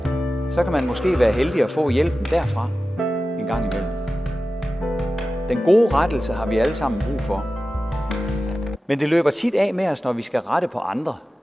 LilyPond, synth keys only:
\new Staff \with { instrumentName = "Synth keys" } { \time 4/4 \key a \minor \tempo 4 = 82 << { r1 | r2 r8 a''16 g''16 e''16 d''8. | r2 <b'' e'''>16 <g'' c'''>8 <e'' a''>8 r8. | } \\ { <c c' e' a' d''>8. <c c' e' a' b'>4.~ <c c' e' a' b'>16 r4. | <f c' g' a' e''>8. <f c' g' a' d''>4.~ <f c' g' a' d''>16 <f c' g' a' b'>4 <a e' g' b' c'' d''>8~ | <a e' g' b' c'' d''>8. <a e' g' b' c'' e''>4.~ <a e' g' b' c'' e''>16 r8 <gis dis' fis' ais' bis'>4 | } >> }